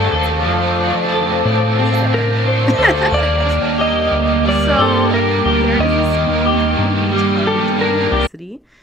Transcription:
Already playing: F3 A3 C4 D4 A4 C5 F5 A5 D6
0.12 D#2 A4
0.42 F2 F3 A3 F5
0.47 C4 D4
0.51 A4
0.79 D4
0.95 F2
1.12 A4
1.45 A2 D4
1.79 C4 D4
2.14 A#4
2.43 A3 C4 D4
2.47 D4 A4 C5
2.78 D2 A4
3.11 D#2 G3 A#3 D5 G5 D6
3.18 A#4
3.45 D4
3.61 D#2
3.78 G4 D#5
4.11 D2
4.43 G3 A#3 D4
4.49 D5
4.78 G2 G4 A4
5.10 G3 A#3 A#4
5.15 D4 A#4
5.45 D2 G4
5.76 D#2 D#3 G3
5.80 A#3 D#5
5.85 A#4
6.28 D#2
6.45 G4
6.78 G2
7.09 G3 A#3
7.45 G4 A4
7.77 G3 A#3 D4
7.81 D4 A#4
8.12 C2 G4

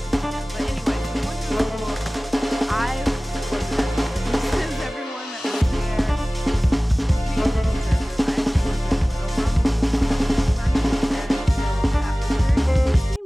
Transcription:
Already playing: D1 D4 F4 A4 C5 F5, riser
0.04 closed hi-hat
0.13 D1, snare, closed hi-hat, open hi-hat
0.23 D4, kick, snare
0.31 D4 F4 A4 C5 F5, closed hi-hat, open hi-hat
0.41 closed hi-hat
0.50 closed hi-hat, open hi-hat
0.59 snare
0.68 D1, closed hi-hat, open hi-hat
0.77 kick
0.86 A1 D4 F4 A4 C5 F5, snare, closed hi-hat, open hi-hat
1.04 kick, closed hi-hat, open hi-hat
1.15 snare
1.22 D1 D4 F4 A4 C5 F5, kick, closed hi-hat, open hi-hat
1.33 closed hi-hat
1.41 closed hi-hat, open hi-hat
1.50 A3, snare
1.59 D1, snare, closed hi-hat, open hi-hat
1.68 A3, kick
1.78 A3 D4 F4 A4 C5 F5, kick, closed hi-hat, open hi-hat
1.87 snare
1.96 A1, snare, closed hi-hat, open hi-hat
2.01 snare, closed hi-hat
2.06 kick, snare, closed hi-hat, open hi-hat
2.14 D1, snare, closed hi-hat
2.24 snare, open hi-hat
2.32 D4 F4 A4 C5 F5, snare, closed hi-hat, open hi-hat
2.42 snare, open hi-hat
2.51 snare, closed hi-hat, open hi-hat
2.61 snare, closed hi-hat, open hi-hat
2.69 D1 D4 F4 A4 C5 F5, kick, closed hi-hat, open hi-hat
2.79 snare
2.88 closed hi-hat, open hi-hat
2.97 closed hi-hat
3.06 D1, snare, closed hi-hat, open hi-hat
3.15 kick, snare
3.24 D4 F4 A4 C5 F5, closed hi-hat, open hi-hat
3.34 snare, closed hi-hat
3.42 closed hi-hat, open hi-hat
3.52 snare
3.60 D1, kick, open hi-hat
3.71 snare
3.79 A1 D4 F4 A4 C5 F5, snare, closed hi-hat, open hi-hat
3.97 snare, closed hi-hat, open hi-hat
4.06 kick
4.15 D1 D4 F4 A4 C5 F5, closed hi-hat, open hi-hat
4.25 snare, closed hi-hat
4.33 snare, closed hi-hat, open hi-hat
4.43 snare, open hi-hat
4.52 D1, snare, closed hi-hat, open hi-hat
4.62 kick
4.70 D4 F4 A4 C5 F5, closed hi-hat, open hi-hat
4.80 kick, snare
4.89 reverse cymbal
5.44 snare
5.54 snare
5.61 D1 D4 F4 A4 C5 F5, kick, open hi-hat
5.72 snare
5.81 open hi-hat
5.99 D1, snare, open hi-hat
6.08 D4, kick
6.16 D4 F4 A4 C5 F5, open hi-hat
6.35 open hi-hat
6.46 snare
6.53 D1, open hi-hat
6.64 kick
6.72 A1, snare, open hi-hat
6.90 kick, open hi-hat
6.98 snare
7.08 D1 D4 F4 A4 C5 F5, kick, open hi-hat
7.26 open hi-hat
7.36 A3, snare
7.45 D1, snare, open hi-hat
7.54 A3, kick
7.63 A3 D4 F4 A4 C5 F5, kick, open hi-hat
7.73 snare
7.82 A1, open hi-hat
7.91 kick, open hi-hat
8.00 D1, snare
8.10 open hi-hat
8.18 snare, open hi-hat
8.28 snare, open hi-hat
8.37 snare, open hi-hat
8.46 snare, open hi-hat
8.54 D1 D4 F4 A4 C5 F5, kick, open hi-hat
8.65 snare
8.73 open hi-hat
8.91 D1, snare, open hi-hat
9.01 kick
9.09 D4 F4 A4 C5 F5, open hi-hat
9.28 open hi-hat
9.37 snare
9.46 D1, open hi-hat
9.56 kick
9.64 A1, snare, open hi-hat
9.82 snare, open hi-hat
9.93 snare, open hi-hat
10.01 D1 D4 F4 A4 C5 F5, snare, open hi-hat
10.10 snare, open hi-hat
10.20 snare, open hi-hat
10.29 snare, open hi-hat
10.37 D1, snare, open hi-hat
10.48 kick
10.56 D4 F4 A4 C5 F5, open hi-hat
10.66 kick
10.74 A1, snare, open hi-hat
10.84 snare, open hi-hat
10.92 D1, snare, open hi-hat
11.02 snare, open hi-hat
11.10 D4 F4 A4 C5 F5, snare, open hi-hat
11.21 closed hi-hat
11.28 D4 F4 A4 C5 F5, snare, open hi-hat
11.47 G1 G4 A#4 D5 F5 A#5, kick, open hi-hat
11.57 snare
11.66 open hi-hat
11.84 G1, snare, open hi-hat
11.93 D4, kick
12.02 D4 G4 A#4 D5 F5 A#5, open hi-hat
12.21 open hi-hat
12.30 snare
12.39 G1, open hi-hat
12.49 kick
12.57 D2, snare, open hi-hat
12.67 C4
12.75 kick, open hi-hat
12.85 snare
12.94 G1 G4 A#4 D5 F5 A#5, kick, open hi-hat
13.12 open hi-hat

